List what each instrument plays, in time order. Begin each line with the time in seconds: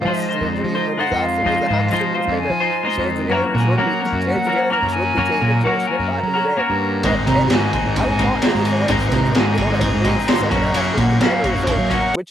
0.05 clean electric guitar F3 G#3 D#4 F4 C5, fingered electric bass F3, flute D#5
0.29 clean electric guitar D#4 F4 C5
0.41 fingered electric bass F2
0.53 flute D#5
0.64 fingered electric bass F3
0.75 clean electric guitar D#4 F4 C5
0.98 clean electric guitar G#3 D#4 F4 C5, flute F#5
1.11 fingered electric bass F2
1.23 flute F5
1.45 fingered electric bass F2, clean electric guitar F3 G#3 D#4 F4 C5
1.68 fingered electric bass G#2, clean electric guitar D#4 F4 C5
1.91 clean electric guitar F3 G#3 D#4 F4 C5, fingered electric bass F3, flute D#5
2.14 clean electric guitar D#4 F4 C5, flute F5
2.27 fingered electric bass F2
2.38 flute G#5
2.50 fingered electric bass F3
2.60 clean electric guitar D#4 F4 C5
2.83 clean electric guitar G#3 D#4 F4 C5
2.97 fingered electric bass F2
3.30 fingered electric bass F#2, clean electric guitar F#3 A#3 C#4 F#4 A#4
3.54 fingered electric bass A#2, clean electric guitar C#4 F#4 A#4, flute G#5
3.77 clean electric guitar F#3 A#3 C#4 F#4 A#4, fingered electric bass F#3, flute F#5
4.00 clean electric guitar C#4 F#4 A#4
4.12 fingered electric bass F#2
4.25 flute F#5
4.36 fingered electric bass F#3
4.47 clean electric guitar C#4 F#4 A#4
4.70 clean electric guitar A#3 C#4 F#4 A#4, flute A#5
4.82 fingered electric bass F#2
4.93 flute G#5
5.17 fingered electric bass F#2, clean electric guitar F#3 A#3 C#4 F#4 A#4
5.41 fingered electric bass A#2, clean electric guitar C#4 F#4 A#4
5.64 clean electric guitar F#3 A#3 C#4 F#4 A#4, fingered electric bass F#3, flute F#5
5.87 clean electric guitar C#4 F#4 A#4, flute G#5
5.99 fingered electric bass F#2
6.11 flute A#5
6.23 fingered electric bass F#3
6.34 clean electric guitar C#4 F#4 A#4
6.57 clean electric guitar A#3 C#4 F#4 A#4
6.70 fingered electric bass G2
7.03 clean electric guitar G#2 D#3 G#3 C4 D#4, fingered electric bass G#2, kick, ride
7.26 fingered electric bass C3, clean electric guitar G#3 C4 D#4, flute A#5, kick, ride
7.49 clean electric guitar G#2 D#3 G#3 C4 D#4, fingered electric bass G#2, flute G#5, snare, ride
7.72 clean electric guitar G#3 C4 D#4, kick, ride
7.86 fingered electric bass G#2
7.96 flute G#5, kick, ride
8.09 fingered electric bass G#2
8.19 clean electric guitar G#3 C4 D#4, kick, ride
8.42 clean electric guitar D#3 G#3 C4 D#4, flute A#5, snare, ride
8.55 fingered electric bass G#2
8.65 flute G#5, ride
8.88 clean electric guitar G#2 D#3 G#3 C4 D#4, fingered electric bass G#2, kick, ride
9.11 fingered electric bass C3, clean electric guitar G#3 C4 D#4, flute A#5, kick, ride
9.35 clean electric guitar G#2 D#3 G#3 C4 D#4, fingered electric bass G#2, flute G#5, snare, ride
9.57 clean electric guitar G#3 C4 D#4, kick, ride
9.70 fingered electric bass G#2
9.81 flute G#5, kick, ride
9.94 fingered electric bass G#2
10.04 clean electric guitar G#3 C4 D#4, kick, ride
10.28 clean electric guitar D#3 G#3 C4 D#4, flute C6, snare, ride
10.40 fingered electric bass G#2
10.50 fingered electric bass F#2, clean electric guitar F#2 C#3 F#3 A#3 C#4, flute A#5, kick, ride
10.73 clean electric guitar F#2 C#3 F#3 A#3 C#4, ride
10.96 fingered electric bass A#2, clean electric guitar F#3 A#3 C#4, flute F#5, kick, ride
11.20 clean electric guitar F#2 C#3 F#3 A#3 C#4, fingered electric bass F#3, flute F5, snare, ride
11.44 clean electric guitar F#3 A#3 C#4, kick, ride
11.55 fingered electric bass F#2
11.67 flute F5, kick, ride
11.79 fingered electric bass F#3
11.90 clean electric guitar F#3 A#3 C#4, flute F#5, kick, ride